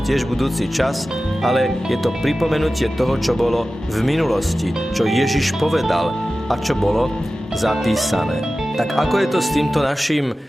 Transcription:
Already playing: upright bass G#1, overdriven electric guitar E2 C#3, clean electric guitar B4
0.16 upright bass A1, overdriven electric guitar E2 C#3
0.32 upright bass A1, overdriven electric guitar A2 E3
0.61 overdriven electric guitar A2 E3
0.77 upright bass E2, overdriven electric guitar A2 F#3
1.07 overdriven electric guitar A2 F#3, clean electric guitar C5
1.24 upright bass G2, overdriven electric guitar A2 E3
1.42 clean electric guitar G4
1.53 overdriven electric guitar A2 E3
1.69 upright bass F#2, overdriven electric guitar A2 F#3
1.85 clean electric guitar E4
1.99 overdriven electric guitar A2 F#3
2.15 upright bass A1, overdriven electric guitar A2 E3, clean electric guitar E4
2.44 overdriven electric guitar A2 E3
2.60 upright bass C#2, overdriven electric guitar A2 F#3
2.90 overdriven electric guitar A2 F#3
3.05 upright bass G1, overdriven electric guitar A2 E3
3.37 overdriven electric guitar A2 E3
3.52 upright bass C#2, overdriven electric guitar A2 F#3
3.82 upright bass D2, overdriven electric guitar A2 F#3
3.98 upright bass A1, overdriven electric guitar A2 E3
4.28 overdriven electric guitar A2 E3
4.44 upright bass E2, overdriven electric guitar A2 F#3
4.74 overdriven electric guitar A2 F#3, clean electric guitar C5
4.89 upright bass G2, overdriven electric guitar A2 E3
5.06 clean electric guitar G4
5.19 overdriven electric guitar A2 E3
5.36 upright bass F#2, overdriven electric guitar A2 F#3
5.54 clean electric guitar E4
5.66 overdriven electric guitar A2 F#3
5.82 upright bass A1, overdriven electric guitar A2 E3, clean electric guitar A4
6.13 overdriven electric guitar A2 E3
6.29 upright bass C#2, overdriven electric guitar A2 F#3
6.59 overdriven electric guitar A2 F#3
6.74 upright bass G1, overdriven electric guitar A2 E3
7.06 overdriven electric guitar A2 E3
7.20 upright bass C#2, overdriven electric guitar A2 F#3
7.51 upright bass C#2, overdriven electric guitar A2 F#3, clean electric guitar E5
7.65 upright bass D2, overdriven electric guitar D3 A3, saxophone section D4 F#4 C5, clean electric guitar A4
7.82 clean electric guitar C5
7.96 overdriven electric guitar D3 A3, clean electric guitar E5
8.12 upright bass A2, overdriven electric guitar D3 B3, clean electric guitar A4
8.29 clean electric guitar C5
8.43 overdriven electric guitar D3 B3, clean electric guitar E5
8.58 upright bass C3, overdriven electric guitar D3 A3, clean electric guitar A4
8.74 clean electric guitar C5
8.88 overdriven electric guitar D3 A3, saxophone section D4 F#4 C5, clean electric guitar E5
9.04 upright bass B2, overdriven electric guitar D3 B3, clean electric guitar A4
9.20 clean electric guitar C5
9.34 overdriven electric guitar D3 B3, clean electric guitar A4
9.50 upright bass D2, overdriven electric guitar D3 A3
9.80 overdriven electric guitar D3 A3

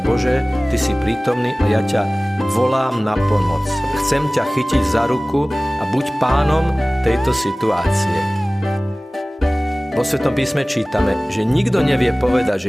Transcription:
0.04 upright bass C2, ukulele D4 E4 G4 C5, flute F#5
0.52 ukulele D4 E4 C5, flute E5
0.80 ukulele D4 E4 G4 C5
0.84 flute G5
1.33 flute A5
1.59 upright bass G2, ukulele D4 E4 G4 C5, flute G5
2.38 ukulele D4 E4 G4 C5, flute C6
2.91 flute C6
3.15 upright bass G1, ukulele D4 G4 B4 D5
3.20 flute C6
3.32 flute B5
3.65 ukulele D4 G4 D5, flute A5
3.93 ukulele D4 G4 B4 D5, flute B5
4.43 ukulele D4 G4 D5, flute C6
4.71 upright bass D2, ukulele D4 G4 B4 D5, flute C6
4.85 flute B5
5.50 ukulele D4 G4 B4 D5, flute A5
6.00 ukulele D4 G4 D5, flute A5
6.29 upright bass C2, ukulele E4 G4 C5 D5, flute G#5
6.49 flute G5
6.78 ukulele E4 G4 D5, flute F#5
7.07 ukulele E4 G4 C5 D5, flute B5
7.58 flute B5
7.84 upright bass G2, ukulele E4 G4 C5 D5, flute A5
8.36 flute G5
8.62 ukulele E4 G4 C5 D5, flute G5
9.14 ukulele E4 G4 D5, flute G5
9.41 upright bass D2, ukulele D4 G4 B4 D5, flute F#5
9.92 ukulele D4 G4 D5, flute E5
10.20 ukulele D4 G4 B4 D5, flute D#5
10.38 flute D5
10.86 flute A5
10.98 upright bass D2, ukulele C4 F#4 A4 D5
11.48 upright bass B1
11.76 upright bass C2, ukulele C4 F#4 A4 D5, flute F#5
12.26 upright bass D2, ukulele C4 F#4 D5, flute F#5

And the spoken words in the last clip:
Bože, Ty si prítomný a ja ťa volám na pomoc. Chcem ťa chytiť za ruku a buď pánom tejto situácie. Vo Svetom písme čítame, že nikto nevie povedať,